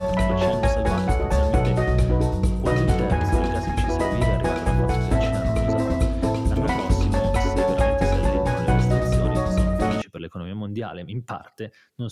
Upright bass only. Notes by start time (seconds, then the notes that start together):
0.09 F#2
0.53 C#2
0.87 F#2
1.09 C#2
1.31 C#2
1.54 B1
1.87 B1
2.32 F#2
2.66 B1
2.88 F#2
3.11 D#2
3.33 E2
3.67 E2
4.12 B1
4.45 E2
4.67 B1
4.89 B1
5.11 A1
5.45 A1
5.90 E2
6.23 A1
6.45 E2
6.67 E2
6.90 F#1
7.24 F#1
7.68 C#2
8.01 F#1
8.23 C#2
8.45 A#1
8.68 B1
9.01 B1
9.45 F#2
9.79 A2